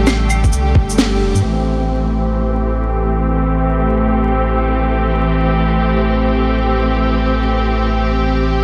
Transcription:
0, 0, Header, 1, 4, 480
1, 0, Start_track
1, 0, Key_signature, 0, "minor"
1, 0, Tempo, 500000
1, 8288, End_track
2, 0, Start_track
2, 0, Title_t, "String section"
2, 0, Program_c, 0, 48
2, 0, Note_on_c, 0, 50, 82
2, 0, Note_on_c, 0, 55, 71
2, 0, Note_on_c, 0, 57, 72
2, 0, Note_on_c, 0, 67, 88
2, 1339, Note_off_c, 0, 50, 0
2, 1339, Note_off_c, 0, 55, 0
2, 1339, Note_off_c, 0, 57, 0
2, 1339, Note_off_c, 0, 67, 0
2, 1374, Note_on_c, 0, 52, 72
2, 1374, Note_on_c, 0, 60, 67
2, 1375, Note_on_c, 0, 67, 77
2, 1376, Note_on_c, 0, 57, 65
2, 8288, Note_off_c, 0, 52, 0
2, 8288, Note_off_c, 0, 57, 0
2, 8288, Note_off_c, 0, 60, 0
2, 8288, Note_off_c, 0, 67, 0
2, 8288, End_track
3, 0, Start_track
3, 0, Title_t, "Sub bass"
3, 0, Program_c, 1, 38
3, 0, Note_on_c, 1, 33, 95
3, 493, Note_off_c, 1, 33, 0
3, 500, Note_on_c, 1, 36, 93
3, 706, Note_off_c, 1, 36, 0
3, 721, Note_on_c, 1, 31, 81
3, 1153, Note_on_c, 1, 29, 96
3, 1168, Note_off_c, 1, 31, 0
3, 1281, Note_off_c, 1, 29, 0
3, 1291, Note_on_c, 1, 43, 87
3, 1367, Note_off_c, 1, 43, 0
3, 1374, Note_on_c, 1, 33, 83
3, 8288, Note_off_c, 1, 33, 0
3, 8288, End_track
4, 0, Start_track
4, 0, Title_t, "Drums"
4, 67, Note_on_c, 9, 38, 99
4, 67, Note_on_c, 9, 75, 55
4, 67, Note_on_c, 9, 82, 54
4, 163, Note_off_c, 9, 38, 0
4, 163, Note_off_c, 9, 75, 0
4, 163, Note_off_c, 9, 82, 0
4, 288, Note_on_c, 9, 75, 36
4, 288, Note_on_c, 9, 82, 56
4, 384, Note_off_c, 9, 75, 0
4, 384, Note_off_c, 9, 82, 0
4, 422, Note_on_c, 9, 36, 58
4, 423, Note_on_c, 9, 82, 31
4, 505, Note_off_c, 9, 82, 0
4, 505, Note_on_c, 9, 82, 56
4, 518, Note_off_c, 9, 36, 0
4, 601, Note_off_c, 9, 82, 0
4, 721, Note_on_c, 9, 36, 98
4, 817, Note_off_c, 9, 36, 0
4, 861, Note_on_c, 9, 82, 56
4, 944, Note_off_c, 9, 82, 0
4, 944, Note_on_c, 9, 38, 99
4, 944, Note_on_c, 9, 82, 54
4, 1040, Note_off_c, 9, 38, 0
4, 1040, Note_off_c, 9, 82, 0
4, 1299, Note_on_c, 9, 82, 31
4, 1395, Note_off_c, 9, 82, 0
4, 8288, End_track
0, 0, End_of_file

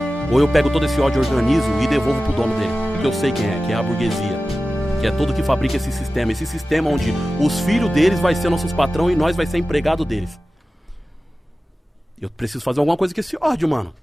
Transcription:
0, 0, Header, 1, 6, 480
1, 0, Start_track
1, 0, Key_signature, -1, "major"
1, 0, Tempo, 1005025
1, 581, Tempo, 1061947
1, 1051, Time_signature, 4, 2, 24, 8
1, 1541, Tempo, 1136364
1, 2021, Tempo, 1204819
1, 2501, Tempo, 1284797
1, 2981, Tempo, 1330377
1, 4956, End_track
2, 0, Start_track
2, 0, Title_t, "String section"
2, 0, Program_c, 0, 48
2, 0, Note_on_c, 0, 65, 64
2, 0, Note_on_c, 0, 69, 54
2, 0, Note_on_c, 0, 74, 50
2, 0, Note_on_c, 0, 79, 66
2, 2963, Note_off_c, 0, 74, 0
2, 2966, Note_off_c, 0, 69, 0
2, 2966, Note_off_c, 0, 79, 0
2, 2967, Note_off_c, 0, 65, 0
2, 2979, Note_on_c, 0, 69, 58
2, 2980, Note_on_c, 0, 65, 57
2, 2980, Note_on_c, 0, 74, 53
2, 2982, Note_on_c, 0, 79, 70
2, 4158, Note_off_c, 0, 69, 0
2, 4159, Note_off_c, 0, 65, 0
2, 4159, Note_off_c, 0, 74, 0
2, 4161, Note_off_c, 0, 79, 0
2, 4956, End_track
3, 0, Start_track
3, 0, Title_t, "Hollow-body jazz guitar"
3, 0, Program_c, 1, 26
3, 0, Note_on_c, 1, 53, 51
3, 0, Note_on_c, 1, 57, 51
3, 0, Note_on_c, 1, 62, 52
3, 0, Note_on_c, 1, 67, 53
3, 1046, Note_off_c, 1, 53, 0
3, 1056, Note_off_c, 1, 57, 0
3, 1063, Note_off_c, 1, 62, 0
3, 1071, Note_off_c, 1, 67, 0
3, 1363, Note_on_c, 1, 53, 46
3, 1381, Note_on_c, 1, 57, 52
3, 1398, Note_on_c, 1, 62, 50
3, 1413, Note_on_c, 1, 67, 58
3, 1852, Note_off_c, 1, 57, 0
3, 1857, Note_on_c, 1, 57, 33
3, 1861, Note_off_c, 1, 62, 0
3, 1865, Note_off_c, 1, 67, 0
3, 1866, Note_on_c, 1, 62, 33
3, 1870, Note_on_c, 1, 67, 34
3, 2950, Note_off_c, 1, 53, 0
3, 2954, Note_on_c, 1, 53, 49
3, 2980, Note_off_c, 1, 57, 0
3, 2984, Note_off_c, 1, 62, 0
3, 2986, Note_off_c, 1, 67, 0
3, 2992, Note_on_c, 1, 57, 58
3, 3022, Note_on_c, 1, 62, 51
3, 3047, Note_on_c, 1, 67, 58
3, 4149, Note_off_c, 1, 53, 0
3, 4185, Note_off_c, 1, 57, 0
3, 4216, Note_off_c, 1, 62, 0
3, 4240, Note_off_c, 1, 67, 0
3, 4956, End_track
4, 0, Start_track
4, 0, Title_t, "Tenor saxophone"
4, 0, Program_c, 2, 66
4, 0, Note_on_c, 2, 62, 85
4, 112, Note_off_c, 2, 62, 0
4, 129, Note_on_c, 2, 62, 85
4, 612, Note_on_c, 2, 57, 84
4, 618, Note_off_c, 2, 62, 0
4, 1067, Note_off_c, 2, 57, 0
4, 1080, Note_on_c, 2, 57, 81
4, 1395, Note_on_c, 2, 55, 67
4, 1402, Note_off_c, 2, 57, 0
4, 1563, Note_on_c, 2, 53, 66
4, 1569, Note_off_c, 2, 55, 0
4, 1877, Note_on_c, 2, 55, 75
4, 1883, Note_off_c, 2, 53, 0
4, 2823, Note_off_c, 2, 55, 0
4, 2996, Note_on_c, 2, 53, 77
4, 4175, Note_off_c, 2, 53, 0
4, 4956, End_track
5, 0, Start_track
5, 0, Title_t, "Upright bass"
5, 0, Program_c, 3, 32
5, 0, Note_on_c, 3, 41, 62
5, 80, Note_off_c, 3, 41, 0
5, 100, Note_on_c, 3, 36, 65
5, 1034, Note_off_c, 3, 36, 0
5, 1055, Note_on_c, 3, 41, 57
5, 2006, Note_off_c, 3, 41, 0
5, 2025, Note_on_c, 3, 36, 74
5, 2968, Note_off_c, 3, 36, 0
5, 2980, Note_on_c, 3, 29, 68
5, 4159, Note_off_c, 3, 29, 0
5, 4956, End_track
6, 0, Start_track
6, 0, Title_t, "Drums"
6, 101, Note_on_c, 9, 25, 27
6, 583, Note_off_c, 9, 25, 0
6, 583, Note_on_c, 9, 25, 36
6, 583, Note_on_c, 9, 38, 42
6, 583, Note_on_c, 9, 44, 46
6, 629, Note_off_c, 9, 38, 0
6, 629, Note_off_c, 9, 44, 0
6, 1058, Note_off_c, 9, 25, 0
6, 1058, Note_on_c, 9, 25, 36
6, 1547, Note_off_c, 9, 25, 0
6, 1547, Note_on_c, 9, 25, 30
6, 1547, Note_on_c, 9, 38, 39
6, 1547, Note_on_c, 9, 44, 40
6, 1589, Note_off_c, 9, 38, 0
6, 1589, Note_off_c, 9, 44, 0
6, 1862, Note_on_c, 9, 38, 23
6, 1904, Note_off_c, 9, 38, 0
6, 2024, Note_off_c, 9, 25, 0
6, 2024, Note_on_c, 9, 25, 29
6, 2024, Note_on_c, 9, 38, 22
6, 2064, Note_off_c, 9, 38, 0
6, 2502, Note_off_c, 9, 25, 0
6, 2502, Note_on_c, 9, 25, 36
6, 2502, Note_on_c, 9, 38, 40
6, 2502, Note_on_c, 9, 44, 46
6, 2540, Note_off_c, 9, 38, 0
6, 2540, Note_off_c, 9, 44, 0
6, 2981, Note_on_c, 9, 36, 46
6, 2983, Note_on_c, 9, 49, 57
6, 3017, Note_off_c, 9, 36, 0
6, 3019, Note_off_c, 9, 49, 0
6, 3203, Note_off_c, 9, 25, 0
6, 4956, End_track
0, 0, End_of_file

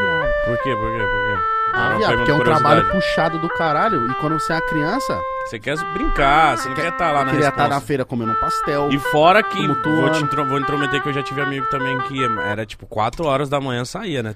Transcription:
0, 0, Header, 1, 2, 480
1, 0, Start_track
1, 0, Key_signature, 0, "major"
1, 0, Tempo, 768246
1, 1085, Time_signature, 4, 2, 24, 8
1, 2061, Tempo, 797872
1, 2541, Tempo, 831025
1, 4939, Key_signature, 1, "major"
1, 4941, Tempo, 782269
1, 7568, End_track
2, 0, Start_track
2, 0, Title_t, "Oboe"
2, 0, Program_c, 0, 68
2, 0, Note_on_c, 0, 71, 80
2, 141, Note_on_c, 0, 74, 79
2, 150, Note_off_c, 0, 71, 0
2, 377, Note_on_c, 0, 72, 66
2, 386, Note_off_c, 0, 74, 0
2, 611, Note_off_c, 0, 72, 0
2, 618, Note_on_c, 0, 71, 72
2, 847, Note_on_c, 0, 69, 77
2, 856, Note_off_c, 0, 71, 0
2, 1078, Note_off_c, 0, 69, 0
2, 1082, Note_on_c, 0, 66, 83
2, 1206, Note_on_c, 0, 72, 68
2, 1215, Note_off_c, 0, 66, 0
2, 1314, Note_off_c, 0, 72, 0
2, 1318, Note_on_c, 0, 71, 71
2, 1558, Note_off_c, 0, 71, 0
2, 1570, Note_on_c, 0, 69, 74
2, 1812, Note_on_c, 0, 74, 76
2, 1822, Note_off_c, 0, 69, 0
2, 2049, Note_off_c, 0, 74, 0
2, 2053, Note_on_c, 0, 67, 56
2, 2183, Note_on_c, 0, 71, 61
2, 2192, Note_off_c, 0, 67, 0
2, 2291, Note_off_c, 0, 71, 0
2, 2295, Note_on_c, 0, 69, 70
2, 2533, Note_off_c, 0, 69, 0
2, 2537, Note_on_c, 0, 67, 68
2, 2653, Note_off_c, 0, 67, 0
2, 2655, Note_on_c, 0, 69, 55
2, 2772, Note_off_c, 0, 69, 0
2, 2775, Note_on_c, 0, 71, 61
2, 3013, Note_off_c, 0, 71, 0
2, 3017, Note_on_c, 0, 72, 57
2, 3333, Note_off_c, 0, 72, 0
2, 3506, Note_on_c, 0, 67, 61
2, 3746, Note_on_c, 0, 64, 64
2, 3755, Note_off_c, 0, 67, 0
2, 3985, Note_on_c, 0, 60, 58
2, 3994, Note_off_c, 0, 64, 0
2, 4699, Note_off_c, 0, 60, 0
2, 4939, Note_on_c, 0, 69, 69
2, 5178, Note_on_c, 0, 67, 56
2, 5187, Note_off_c, 0, 69, 0
2, 5423, Note_off_c, 0, 67, 0
2, 5430, Note_on_c, 0, 71, 69
2, 5483, Note_off_c, 0, 71, 0
2, 5547, Note_on_c, 0, 69, 57
2, 5657, Note_off_c, 0, 69, 0
2, 5661, Note_on_c, 0, 67, 70
2, 5780, Note_off_c, 0, 67, 0
2, 5784, Note_on_c, 0, 69, 59
2, 5904, Note_off_c, 0, 69, 0
2, 5913, Note_on_c, 0, 71, 65
2, 6147, Note_off_c, 0, 71, 0
2, 6150, Note_on_c, 0, 69, 65
2, 6384, Note_off_c, 0, 69, 0
2, 6393, Note_on_c, 0, 67, 70
2, 6511, Note_on_c, 0, 66, 64
2, 6520, Note_off_c, 0, 67, 0
2, 6640, Note_on_c, 0, 67, 61
2, 6649, Note_off_c, 0, 66, 0
2, 6871, Note_off_c, 0, 67, 0
2, 6874, Note_on_c, 0, 66, 59
2, 6927, Note_off_c, 0, 66, 0
2, 6991, Note_on_c, 0, 69, 60
2, 7106, Note_off_c, 0, 69, 0
2, 7115, Note_on_c, 0, 71, 62
2, 7227, Note_off_c, 0, 71, 0
2, 7235, Note_on_c, 0, 67, 65
2, 7285, Note_off_c, 0, 67, 0
2, 7353, Note_on_c, 0, 69, 65
2, 7460, Note_off_c, 0, 69, 0
2, 7464, Note_on_c, 0, 71, 60
2, 7568, Note_off_c, 0, 71, 0
2, 7568, End_track
0, 0, End_of_file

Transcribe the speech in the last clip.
odiava. Por quê? Por quê? Por quê? Ah, uma viado, porque é um trabalho puxado do caralho. E quando você é uma criança, Você quer brincar, você não quer estar lá eu na queria estar responsa. na feira comendo um pastel. E fora que, vou, te intro- vou intrometer que eu já tive amigo também que era tipo 4 horas da manhã saía, né?